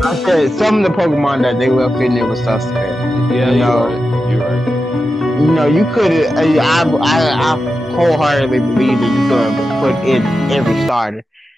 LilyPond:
<<
  \new Staff \with { instrumentName = "Synth arpeggio sound" } { \time 4/4 \key b \dorian \tempo 4 = 110 r1 | r1 | r1 | r1 |
r16 gis'16 gis''16 gis''16 e''16 cis''16 cis''16 e''16 e''16 r16 cis''16 gis''16 r16 cis''16 cis''16 r16 | }
  \new Staff \with { instrumentName = "Ambient pad" } { \time 4/4 \key b \dorian << { fis''1~ | fis''1 | e''1~ | e''1 |
gis''1 | } \\ { <b, b fis' d''>1~ | <b, b fis' d''>1~ | <b, b fis' d''>1~ | <b, b fis' d''>1 |
<cis cis' gis'>1 | } >> }
  \new Staff \with { instrumentName = "Grand piano" } { \time 4/4 \key b \dorian b8 d'8 fis'8 b'8 d''8 b8 d'8 fis'8 | b'8 d''8 d''8 d'8 b8 d'8 fis'8 b'8 | d''8 b8 d'8 fis'8 b'8 d''8 d''8 d'8 | b8 d'8 fis'8 b'8 d''8 b'8 d''8 d'8 |
gis8 cis'8 e'8 gis'8 cis''8 gis8 cis'8 e'8 | }
  \new Staff \with { instrumentName = "Cello" } { \time 4/4 \key b \dorian r1 | r1 | r1 | r1 |
cis'2 fis8 e4 e'8 | }
  \new DrumStaff \with { instrumentName = "Drums" } \drummode { \time 4/4 cymc4 r4 r4 r4 | r4 r4 r4 r4 | r4 r4 r4 r4 | r4 r4 r4 r4 |
r4 r4 r4 r4 | }
>>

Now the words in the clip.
I said some of the Pokemon that they left in there was suspect. Yeah, you know, right. You're right. You know, you could. I, I I wholeheartedly believe that you could put in every starter.